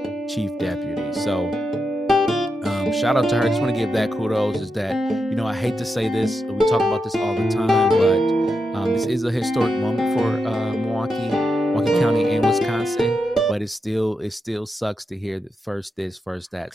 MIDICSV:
0, 0, Header, 1, 2, 480
1, 0, Start_track
1, 0, Tempo, 563380
1, 36, Time_signature, 4, 2, 24, 8
1, 11513, End_track
2, 0, Start_track
2, 0, Title_t, "Steel-string acoustic guitar"
2, 0, Program_c, 0, 25
2, 0, Note_on_c, 0, 62, 44
2, 38, Note_on_c, 0, 43, 70
2, 482, Note_off_c, 0, 43, 0
2, 507, Note_on_c, 0, 50, 63
2, 510, Note_off_c, 0, 62, 0
2, 513, Note_on_c, 0, 62, 43
2, 824, Note_on_c, 0, 59, 43
2, 956, Note_off_c, 0, 50, 0
2, 983, Note_on_c, 0, 43, 55
2, 986, Note_off_c, 0, 62, 0
2, 989, Note_on_c, 0, 62, 47
2, 1289, Note_off_c, 0, 59, 0
2, 1299, Note_on_c, 0, 59, 46
2, 1433, Note_off_c, 0, 43, 0
2, 1474, Note_on_c, 0, 50, 60
2, 1785, Note_on_c, 0, 67, 93
2, 1918, Note_off_c, 0, 50, 0
2, 1929, Note_off_c, 0, 59, 0
2, 1938, Note_off_c, 0, 67, 0
2, 1942, Note_on_c, 0, 65, 96
2, 1955, Note_on_c, 0, 50, 59
2, 2078, Note_off_c, 0, 65, 0
2, 2258, Note_off_c, 0, 62, 0
2, 2261, Note_on_c, 0, 62, 75
2, 2398, Note_off_c, 0, 50, 0
2, 2436, Note_on_c, 0, 57, 62
2, 2752, Note_on_c, 0, 65, 86
2, 2878, Note_off_c, 0, 57, 0
2, 2908, Note_off_c, 0, 65, 0
2, 2911, Note_on_c, 0, 65, 80
2, 2916, Note_on_c, 0, 45, 63
2, 3065, Note_off_c, 0, 65, 0
2, 3065, Note_on_c, 0, 66, 80
2, 3218, Note_off_c, 0, 62, 0
2, 3222, Note_on_c, 0, 60, 47
2, 3358, Note_off_c, 0, 45, 0
2, 3386, Note_on_c, 0, 57, 61
2, 3699, Note_off_c, 0, 60, 0
2, 3708, Note_on_c, 0, 60, 43
2, 3832, Note_off_c, 0, 57, 0
2, 3852, Note_off_c, 0, 60, 0
2, 3870, Note_on_c, 0, 50, 70
2, 4175, Note_on_c, 0, 60, 42
2, 4177, Note_off_c, 0, 66, 0
2, 4314, Note_off_c, 0, 50, 0
2, 4343, Note_on_c, 0, 57, 61
2, 4790, Note_off_c, 0, 57, 0
2, 4815, Note_on_c, 0, 45, 58
2, 4822, Note_on_c, 0, 66, 45
2, 5128, Note_off_c, 0, 60, 0
2, 5138, Note_on_c, 0, 60, 44
2, 5265, Note_off_c, 0, 45, 0
2, 5304, Note_on_c, 0, 57, 61
2, 5612, Note_off_c, 0, 66, 0
2, 5626, Note_on_c, 0, 69, 78
2, 5749, Note_off_c, 0, 57, 0
2, 5766, Note_off_c, 0, 60, 0
2, 5787, Note_off_c, 0, 69, 0
2, 5790, Note_on_c, 0, 67, 86
2, 5794, Note_on_c, 0, 43, 62
2, 5926, Note_off_c, 0, 67, 0
2, 6085, Note_on_c, 0, 65, 82
2, 6235, Note_off_c, 0, 43, 0
2, 6276, Note_on_c, 0, 45, 57
2, 6547, Note_off_c, 0, 65, 0
2, 6550, Note_on_c, 0, 67, 87
2, 6579, Note_off_c, 0, 45, 0
2, 6587, Note_on_c, 0, 47, 58
2, 6731, Note_off_c, 0, 67, 0
2, 6734, Note_on_c, 0, 70, 91
2, 6746, Note_off_c, 0, 47, 0
2, 6749, Note_on_c, 0, 48, 65
2, 6756, Note_on_c, 0, 52, 48
2, 6760, Note_on_c, 0, 58, 50
2, 6769, Note_on_c, 0, 64, 49
2, 7192, Note_off_c, 0, 48, 0
2, 7212, Note_off_c, 0, 52, 0
2, 7219, Note_off_c, 0, 64, 0
2, 7222, Note_on_c, 0, 52, 62
2, 7229, Note_on_c, 0, 64, 50
2, 7531, Note_off_c, 0, 58, 0
2, 7542, Note_on_c, 0, 58, 46
2, 7669, Note_off_c, 0, 52, 0
2, 7686, Note_off_c, 0, 64, 0
2, 7687, Note_off_c, 0, 58, 0
2, 7694, Note_on_c, 0, 50, 73
2, 7699, Note_off_c, 0, 70, 0
2, 8022, Note_on_c, 0, 60, 56
2, 8145, Note_off_c, 0, 50, 0
2, 8182, Note_on_c, 0, 57, 60
2, 8187, Note_on_c, 0, 66, 66
2, 8493, Note_off_c, 0, 60, 0
2, 8503, Note_on_c, 0, 60, 49
2, 8629, Note_off_c, 0, 57, 0
2, 8666, Note_off_c, 0, 66, 0
2, 8671, Note_on_c, 0, 45, 62
2, 8677, Note_on_c, 0, 66, 62
2, 8966, Note_off_c, 0, 60, 0
2, 8976, Note_on_c, 0, 60, 57
2, 9114, Note_off_c, 0, 45, 0
2, 9143, Note_on_c, 0, 57, 56
2, 9447, Note_off_c, 0, 66, 0
2, 9458, Note_on_c, 0, 66, 57
2, 9591, Note_off_c, 0, 57, 0
2, 9606, Note_off_c, 0, 60, 0
2, 9606, Note_off_c, 0, 66, 0
2, 9623, Note_on_c, 0, 43, 63
2, 9636, Note_on_c, 0, 50, 45
2, 9639, Note_on_c, 0, 59, 45
2, 9647, Note_on_c, 0, 62, 47
2, 9651, Note_on_c, 0, 67, 42
2, 10071, Note_off_c, 0, 43, 0
2, 10090, Note_off_c, 0, 50, 0
2, 10101, Note_on_c, 0, 50, 62
2, 10106, Note_off_c, 0, 67, 0
2, 10110, Note_on_c, 0, 70, 94
2, 10418, Note_off_c, 0, 59, 0
2, 10428, Note_on_c, 0, 59, 45
2, 10551, Note_off_c, 0, 50, 0
2, 10587, Note_off_c, 0, 70, 0
2, 10591, Note_on_c, 0, 50, 57
2, 10591, Note_on_c, 0, 67, 83
2, 10741, Note_off_c, 0, 62, 0
2, 10744, Note_on_c, 0, 65, 78
2, 10749, Note_off_c, 0, 67, 0
2, 10894, Note_off_c, 0, 59, 0
2, 10905, Note_on_c, 0, 59, 47
2, 11037, Note_off_c, 0, 50, 0
2, 11064, Note_on_c, 0, 50, 62
2, 11068, Note_off_c, 0, 65, 0
2, 11071, Note_on_c, 0, 70, 77
2, 11383, Note_off_c, 0, 70, 0
2, 11386, Note_on_c, 0, 74, 86
2, 11513, Note_off_c, 0, 50, 0
2, 11513, Note_off_c, 0, 59, 0
2, 11513, Note_off_c, 0, 74, 0
2, 11513, End_track
0, 0, End_of_file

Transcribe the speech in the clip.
chief deputy. So, um, shout out to her. Just want to give that kudos. Is that you know I hate to say this, we talk about this all the time, but um, this is a historic moment for uh, Milwaukee, Milwaukee County, Mhm. and Wisconsin. But it still it still sucks to hear that first this, first that.